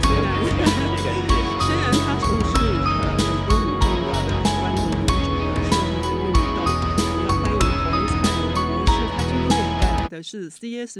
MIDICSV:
0, 0, Header, 1, 7, 480
1, 0, Start_track
1, 0, Tempo, 631579
1, 24, Time_signature, 4, 2, 24, 8
1, 7669, End_track
2, 0, Start_track
2, 0, Title_t, "Synth bell"
2, 0, Program_c, 0, 98
2, 31, Note_on_c, 0, 85, 108
2, 504, Note_on_c, 0, 83, 89
2, 522, Note_off_c, 0, 85, 0
2, 987, Note_on_c, 0, 85, 95
2, 999, Note_off_c, 0, 83, 0
2, 1217, Note_on_c, 0, 87, 95
2, 1233, Note_off_c, 0, 85, 0
2, 1670, Note_off_c, 0, 87, 0
2, 1691, Note_on_c, 0, 85, 87
2, 1934, Note_on_c, 0, 88, 108
2, 1945, Note_off_c, 0, 85, 0
2, 2162, Note_off_c, 0, 88, 0
2, 2171, Note_on_c, 0, 87, 95
2, 2627, Note_off_c, 0, 87, 0
2, 2657, Note_on_c, 0, 85, 93
2, 2894, Note_on_c, 0, 82, 83
2, 2908, Note_off_c, 0, 85, 0
2, 3383, Note_on_c, 0, 80, 83
2, 3394, Note_off_c, 0, 82, 0
2, 3718, Note_off_c, 0, 80, 0
2, 3868, Note_on_c, 0, 85, 105
2, 4344, Note_on_c, 0, 83, 86
2, 4360, Note_off_c, 0, 85, 0
2, 4819, Note_on_c, 0, 85, 92
2, 4839, Note_off_c, 0, 83, 0
2, 5062, Note_on_c, 0, 87, 100
2, 5069, Note_off_c, 0, 85, 0
2, 5541, Note_on_c, 0, 85, 88
2, 5557, Note_off_c, 0, 87, 0
2, 5778, Note_on_c, 0, 88, 110
2, 5790, Note_off_c, 0, 85, 0
2, 6028, Note_on_c, 0, 87, 92
2, 6029, Note_off_c, 0, 88, 0
2, 6509, Note_on_c, 0, 85, 91
2, 6520, Note_off_c, 0, 87, 0
2, 6749, Note_on_c, 0, 82, 91
2, 6754, Note_off_c, 0, 85, 0
2, 7227, Note_on_c, 0, 80, 81
2, 7241, Note_off_c, 0, 82, 0
2, 7560, Note_off_c, 0, 80, 0
2, 7669, End_track
3, 0, Start_track
3, 0, Title_t, "Clean electric guitar"
3, 0, Program_c, 1, 27
3, 27, Note_on_c, 1, 61, 85
3, 260, Note_off_c, 1, 61, 0
3, 263, Note_on_c, 1, 63, 76
3, 503, Note_off_c, 1, 63, 0
3, 503, Note_on_c, 1, 64, 84
3, 740, Note_off_c, 1, 64, 0
3, 743, Note_on_c, 1, 66, 71
3, 978, Note_off_c, 1, 66, 0
3, 981, Note_on_c, 1, 64, 83
3, 1219, Note_off_c, 1, 64, 0
3, 1223, Note_on_c, 1, 66, 73
3, 1460, Note_off_c, 1, 66, 0
3, 1463, Note_on_c, 1, 64, 78
3, 1944, Note_off_c, 1, 64, 0
3, 1944, Note_on_c, 1, 61, 81
3, 2180, Note_off_c, 1, 61, 0
3, 2183, Note_on_c, 1, 63, 74
3, 2423, Note_off_c, 1, 63, 0
3, 2423, Note_on_c, 1, 64, 80
3, 2661, Note_off_c, 1, 64, 0
3, 2664, Note_on_c, 1, 66, 81
3, 2900, Note_off_c, 1, 66, 0
3, 2903, Note_on_c, 1, 64, 80
3, 3140, Note_off_c, 1, 64, 0
3, 3143, Note_on_c, 1, 66, 76
3, 3381, Note_off_c, 1, 66, 0
3, 3384, Note_on_c, 1, 64, 76
3, 3864, Note_off_c, 1, 64, 0
3, 3864, Note_on_c, 1, 61, 80
3, 4100, Note_off_c, 1, 61, 0
3, 4103, Note_on_c, 1, 63, 74
3, 4343, Note_off_c, 1, 63, 0
3, 4344, Note_on_c, 1, 64, 83
3, 4582, Note_off_c, 1, 64, 0
3, 4585, Note_on_c, 1, 66, 73
3, 4823, Note_off_c, 1, 66, 0
3, 4826, Note_on_c, 1, 64, 82
3, 5065, Note_off_c, 1, 64, 0
3, 5069, Note_on_c, 1, 66, 74
3, 5305, Note_off_c, 1, 66, 0
3, 5308, Note_on_c, 1, 64, 79
3, 5786, Note_off_c, 1, 64, 0
3, 5788, Note_on_c, 1, 61, 85
3, 6024, Note_off_c, 1, 61, 0
3, 6027, Note_on_c, 1, 63, 71
3, 6266, Note_off_c, 1, 63, 0
3, 6269, Note_on_c, 1, 64, 84
3, 6503, Note_off_c, 1, 64, 0
3, 6506, Note_on_c, 1, 66, 81
3, 6741, Note_off_c, 1, 66, 0
3, 6744, Note_on_c, 1, 64, 88
3, 6984, Note_off_c, 1, 64, 0
3, 6987, Note_on_c, 1, 66, 71
3, 7224, Note_off_c, 1, 66, 0
3, 7227, Note_on_c, 1, 64, 80
3, 7669, Note_off_c, 1, 64, 0
3, 7669, End_track
4, 0, Start_track
4, 0, Title_t, "Overdriven electric guitar"
4, 0, Program_c, 2, 29
4, 23, Note_on_c, 2, 42, 82
4, 27, Note_on_c, 2, 49, 84
4, 33, Note_on_c, 2, 52, 74
4, 36, Note_on_c, 2, 58, 86
4, 38, Note_on_c, 2, 63, 81
4, 44, Note_on_c, 2, 68, 81
4, 250, Note_off_c, 2, 68, 0
4, 259, Note_on_c, 2, 68, 51
4, 261, Note_off_c, 2, 63, 0
4, 264, Note_off_c, 2, 42, 0
4, 266, Note_off_c, 2, 49, 0
4, 268, Note_off_c, 2, 52, 0
4, 270, Note_off_c, 2, 58, 0
4, 270, Note_on_c, 2, 63, 46
4, 278, Note_on_c, 2, 58, 51
4, 286, Note_on_c, 2, 52, 43
4, 971, Note_on_c, 2, 42, 84
4, 982, Note_on_c, 2, 49, 81
4, 989, Note_off_c, 2, 52, 0
4, 989, Note_off_c, 2, 58, 0
4, 992, Note_on_c, 2, 52, 75
4, 994, Note_off_c, 2, 68, 0
4, 998, Note_on_c, 2, 58, 76
4, 1002, Note_off_c, 2, 63, 0
4, 1005, Note_on_c, 2, 63, 98
4, 1015, Note_on_c, 2, 68, 92
4, 1927, Note_off_c, 2, 42, 0
4, 1932, Note_off_c, 2, 49, 0
4, 1936, Note_on_c, 2, 42, 77
4, 1938, Note_off_c, 2, 58, 0
4, 1940, Note_off_c, 2, 52, 0
4, 1941, Note_on_c, 2, 49, 78
4, 1943, Note_on_c, 2, 52, 81
4, 1947, Note_on_c, 2, 58, 86
4, 1948, Note_off_c, 2, 63, 0
4, 1951, Note_off_c, 2, 68, 0
4, 1951, Note_on_c, 2, 63, 75
4, 1954, Note_on_c, 2, 68, 86
4, 2165, Note_off_c, 2, 68, 0
4, 2174, Note_on_c, 2, 68, 48
4, 2176, Note_off_c, 2, 63, 0
4, 2180, Note_off_c, 2, 42, 0
4, 2183, Note_off_c, 2, 49, 0
4, 2183, Note_off_c, 2, 52, 0
4, 2185, Note_off_c, 2, 58, 0
4, 2185, Note_on_c, 2, 63, 50
4, 2194, Note_on_c, 2, 58, 44
4, 2200, Note_on_c, 2, 52, 40
4, 2889, Note_on_c, 2, 42, 85
4, 2898, Note_on_c, 2, 49, 85
4, 2905, Note_off_c, 2, 52, 0
4, 2907, Note_off_c, 2, 58, 0
4, 2908, Note_on_c, 2, 52, 84
4, 2911, Note_off_c, 2, 68, 0
4, 2916, Note_on_c, 2, 58, 77
4, 2921, Note_off_c, 2, 63, 0
4, 2924, Note_on_c, 2, 63, 84
4, 2930, Note_on_c, 2, 68, 91
4, 3849, Note_off_c, 2, 52, 0
4, 3853, Note_on_c, 2, 52, 70
4, 3856, Note_off_c, 2, 42, 0
4, 3861, Note_off_c, 2, 49, 0
4, 3868, Note_off_c, 2, 58, 0
4, 3871, Note_on_c, 2, 59, 77
4, 3875, Note_off_c, 2, 63, 0
4, 3882, Note_on_c, 2, 63, 73
4, 3892, Note_off_c, 2, 68, 0
4, 3895, Note_on_c, 2, 68, 92
4, 4808, Note_off_c, 2, 52, 0
4, 4811, Note_on_c, 2, 52, 74
4, 4825, Note_off_c, 2, 59, 0
4, 4828, Note_on_c, 2, 59, 83
4, 4833, Note_off_c, 2, 63, 0
4, 4840, Note_off_c, 2, 68, 0
4, 4844, Note_on_c, 2, 63, 80
4, 4854, Note_on_c, 2, 68, 84
4, 5777, Note_off_c, 2, 52, 0
4, 5780, Note_on_c, 2, 52, 84
4, 5785, Note_off_c, 2, 59, 0
4, 5786, Note_off_c, 2, 63, 0
4, 5788, Note_on_c, 2, 59, 80
4, 5792, Note_off_c, 2, 68, 0
4, 5795, Note_on_c, 2, 63, 85
4, 5801, Note_on_c, 2, 68, 83
4, 6010, Note_off_c, 2, 68, 0
4, 6020, Note_on_c, 2, 68, 47
4, 6022, Note_off_c, 2, 52, 0
4, 6026, Note_off_c, 2, 59, 0
4, 6026, Note_off_c, 2, 63, 0
4, 6035, Note_on_c, 2, 63, 47
4, 6047, Note_on_c, 2, 59, 38
4, 6741, Note_on_c, 2, 52, 75
4, 6742, Note_off_c, 2, 68, 0
4, 6744, Note_off_c, 2, 59, 0
4, 6746, Note_off_c, 2, 63, 0
4, 6748, Note_on_c, 2, 59, 90
4, 6755, Note_on_c, 2, 63, 89
4, 6761, Note_on_c, 2, 68, 84
4, 7212, Note_off_c, 2, 52, 0
4, 7215, Note_on_c, 2, 52, 58
4, 7223, Note_off_c, 2, 59, 0
4, 7226, Note_off_c, 2, 63, 0
4, 7226, Note_on_c, 2, 59, 62
4, 7232, Note_off_c, 2, 68, 0
4, 7236, Note_on_c, 2, 63, 63
4, 7242, Note_on_c, 2, 68, 70
4, 7669, Note_off_c, 2, 52, 0
4, 7669, Note_off_c, 2, 59, 0
4, 7669, Note_off_c, 2, 63, 0
4, 7669, Note_off_c, 2, 68, 0
4, 7669, End_track
5, 0, Start_track
5, 0, Title_t, "Analog synth pad"
5, 0, Program_c, 3, 89
5, 0, Note_on_c, 3, 52, 72
5, 0, Note_on_c, 3, 56, 75
5, 26, Note_on_c, 3, 58, 74
5, 27, Note_on_c, 3, 61, 74
5, 27, Note_on_c, 3, 66, 89
5, 1927, Note_off_c, 3, 66, 0
5, 1941, Note_on_c, 3, 68, 88
5, 3830, Note_off_c, 3, 52, 0
5, 3835, Note_off_c, 3, 58, 0
5, 3852, Note_on_c, 3, 52, 81
5, 3854, Note_on_c, 3, 59, 74
5, 7669, Note_off_c, 3, 52, 0
5, 7669, Note_off_c, 3, 56, 0
5, 7669, Note_off_c, 3, 59, 0
5, 7669, Note_off_c, 3, 61, 0
5, 7669, Note_off_c, 3, 68, 0
5, 7669, End_track
6, 0, Start_track
6, 0, Title_t, "Fingered electric bass"
6, 0, Program_c, 4, 33
6, 24, Note_on_c, 4, 30, 113
6, 366, Note_off_c, 4, 30, 0
6, 385, Note_on_c, 4, 30, 101
6, 1194, Note_off_c, 4, 30, 0
6, 1227, Note_on_c, 4, 30, 105
6, 1682, Note_off_c, 4, 30, 0
6, 1708, Note_on_c, 4, 28, 80
6, 1934, Note_off_c, 4, 28, 0
6, 1941, Note_on_c, 4, 30, 104
6, 2284, Note_off_c, 4, 30, 0
6, 2295, Note_on_c, 4, 30, 95
6, 3109, Note_off_c, 4, 30, 0
6, 3137, Note_on_c, 4, 30, 104
6, 3830, Note_off_c, 4, 30, 0
6, 3864, Note_on_c, 4, 28, 106
6, 4206, Note_off_c, 4, 28, 0
6, 4220, Note_on_c, 4, 28, 99
6, 5032, Note_off_c, 4, 28, 0
6, 5064, Note_on_c, 4, 28, 97
6, 5520, Note_off_c, 4, 28, 0
6, 5543, Note_on_c, 4, 30, 81
6, 5771, Note_off_c, 4, 30, 0
6, 5783, Note_on_c, 4, 28, 113
6, 6125, Note_off_c, 4, 28, 0
6, 6139, Note_on_c, 4, 28, 98
6, 6951, Note_off_c, 4, 28, 0
6, 6980, Note_on_c, 4, 28, 106
6, 7669, Note_off_c, 4, 28, 0
6, 7669, End_track
7, 0, Start_track
7, 0, Title_t, "Drums"
7, 24, Note_on_c, 9, 43, 122
7, 24, Note_on_c, 9, 54, 70
7, 26, Note_on_c, 9, 36, 109
7, 100, Note_off_c, 9, 43, 0
7, 100, Note_off_c, 9, 54, 0
7, 102, Note_off_c, 9, 36, 0
7, 385, Note_on_c, 9, 43, 64
7, 461, Note_off_c, 9, 43, 0
7, 504, Note_on_c, 9, 38, 118
7, 504, Note_on_c, 9, 54, 95
7, 580, Note_off_c, 9, 38, 0
7, 580, Note_off_c, 9, 54, 0
7, 740, Note_on_c, 9, 54, 67
7, 816, Note_off_c, 9, 54, 0
7, 981, Note_on_c, 9, 43, 59
7, 981, Note_on_c, 9, 54, 59
7, 984, Note_on_c, 9, 36, 91
7, 1057, Note_off_c, 9, 43, 0
7, 1057, Note_off_c, 9, 54, 0
7, 1060, Note_off_c, 9, 36, 0
7, 1221, Note_on_c, 9, 54, 64
7, 1297, Note_off_c, 9, 54, 0
7, 1463, Note_on_c, 9, 38, 102
7, 1464, Note_on_c, 9, 54, 91
7, 1539, Note_off_c, 9, 38, 0
7, 1540, Note_off_c, 9, 54, 0
7, 1704, Note_on_c, 9, 43, 63
7, 1704, Note_on_c, 9, 54, 60
7, 1780, Note_off_c, 9, 43, 0
7, 1780, Note_off_c, 9, 54, 0
7, 1828, Note_on_c, 9, 43, 71
7, 1904, Note_off_c, 9, 43, 0
7, 1941, Note_on_c, 9, 43, 111
7, 1941, Note_on_c, 9, 54, 65
7, 1943, Note_on_c, 9, 36, 105
7, 2017, Note_off_c, 9, 43, 0
7, 2017, Note_off_c, 9, 54, 0
7, 2019, Note_off_c, 9, 36, 0
7, 2302, Note_on_c, 9, 43, 59
7, 2378, Note_off_c, 9, 43, 0
7, 2421, Note_on_c, 9, 38, 121
7, 2421, Note_on_c, 9, 54, 92
7, 2497, Note_off_c, 9, 38, 0
7, 2497, Note_off_c, 9, 54, 0
7, 2661, Note_on_c, 9, 54, 69
7, 2663, Note_on_c, 9, 36, 86
7, 2737, Note_off_c, 9, 54, 0
7, 2739, Note_off_c, 9, 36, 0
7, 2902, Note_on_c, 9, 43, 56
7, 2902, Note_on_c, 9, 54, 63
7, 2903, Note_on_c, 9, 36, 89
7, 2978, Note_off_c, 9, 43, 0
7, 2978, Note_off_c, 9, 54, 0
7, 2979, Note_off_c, 9, 36, 0
7, 3144, Note_on_c, 9, 54, 65
7, 3220, Note_off_c, 9, 54, 0
7, 3262, Note_on_c, 9, 43, 55
7, 3338, Note_off_c, 9, 43, 0
7, 3381, Note_on_c, 9, 38, 98
7, 3382, Note_on_c, 9, 54, 83
7, 3457, Note_off_c, 9, 38, 0
7, 3458, Note_off_c, 9, 54, 0
7, 3622, Note_on_c, 9, 43, 63
7, 3622, Note_on_c, 9, 54, 61
7, 3698, Note_off_c, 9, 43, 0
7, 3698, Note_off_c, 9, 54, 0
7, 3742, Note_on_c, 9, 43, 70
7, 3818, Note_off_c, 9, 43, 0
7, 3863, Note_on_c, 9, 43, 123
7, 3863, Note_on_c, 9, 54, 68
7, 3864, Note_on_c, 9, 36, 96
7, 3939, Note_off_c, 9, 43, 0
7, 3939, Note_off_c, 9, 54, 0
7, 3940, Note_off_c, 9, 36, 0
7, 4224, Note_on_c, 9, 43, 68
7, 4300, Note_off_c, 9, 43, 0
7, 4345, Note_on_c, 9, 38, 116
7, 4345, Note_on_c, 9, 54, 100
7, 4421, Note_off_c, 9, 38, 0
7, 4421, Note_off_c, 9, 54, 0
7, 4582, Note_on_c, 9, 54, 68
7, 4658, Note_off_c, 9, 54, 0
7, 4825, Note_on_c, 9, 36, 91
7, 4826, Note_on_c, 9, 43, 63
7, 4826, Note_on_c, 9, 54, 62
7, 4901, Note_off_c, 9, 36, 0
7, 4902, Note_off_c, 9, 43, 0
7, 4902, Note_off_c, 9, 54, 0
7, 5068, Note_on_c, 9, 54, 64
7, 5144, Note_off_c, 9, 54, 0
7, 5184, Note_on_c, 9, 43, 56
7, 5260, Note_off_c, 9, 43, 0
7, 5303, Note_on_c, 9, 38, 96
7, 5303, Note_on_c, 9, 54, 88
7, 5379, Note_off_c, 9, 38, 0
7, 5379, Note_off_c, 9, 54, 0
7, 5543, Note_on_c, 9, 43, 63
7, 5543, Note_on_c, 9, 54, 63
7, 5619, Note_off_c, 9, 43, 0
7, 5619, Note_off_c, 9, 54, 0
7, 5665, Note_on_c, 9, 43, 74
7, 5741, Note_off_c, 9, 43, 0
7, 5782, Note_on_c, 9, 43, 113
7, 5782, Note_on_c, 9, 54, 67
7, 5784, Note_on_c, 9, 36, 100
7, 5858, Note_off_c, 9, 43, 0
7, 5858, Note_off_c, 9, 54, 0
7, 5860, Note_off_c, 9, 36, 0
7, 6141, Note_on_c, 9, 43, 61
7, 6217, Note_off_c, 9, 43, 0
7, 6262, Note_on_c, 9, 38, 121
7, 6262, Note_on_c, 9, 54, 98
7, 6338, Note_off_c, 9, 38, 0
7, 6338, Note_off_c, 9, 54, 0
7, 6501, Note_on_c, 9, 54, 70
7, 6577, Note_off_c, 9, 54, 0
7, 6742, Note_on_c, 9, 43, 66
7, 6742, Note_on_c, 9, 54, 57
7, 6743, Note_on_c, 9, 36, 100
7, 6818, Note_off_c, 9, 43, 0
7, 6818, Note_off_c, 9, 54, 0
7, 6819, Note_off_c, 9, 36, 0
7, 6983, Note_on_c, 9, 54, 66
7, 7059, Note_off_c, 9, 54, 0
7, 7220, Note_on_c, 9, 38, 106
7, 7221, Note_on_c, 9, 54, 82
7, 7296, Note_off_c, 9, 38, 0
7, 7297, Note_off_c, 9, 54, 0
7, 7462, Note_on_c, 9, 43, 64
7, 7462, Note_on_c, 9, 54, 61
7, 7464, Note_on_c, 9, 36, 90
7, 7538, Note_off_c, 9, 43, 0
7, 7538, Note_off_c, 9, 54, 0
7, 7540, Note_off_c, 9, 36, 0
7, 7586, Note_on_c, 9, 43, 71
7, 7662, Note_off_c, 9, 43, 0
7, 7669, End_track
0, 0, End_of_file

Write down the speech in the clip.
虽然感谢感谢， 虽然他从事很很多很重要的台湾的民主的社会的运动，我们要欢迎洪才龙博士。他今天我们带来的是 C.S.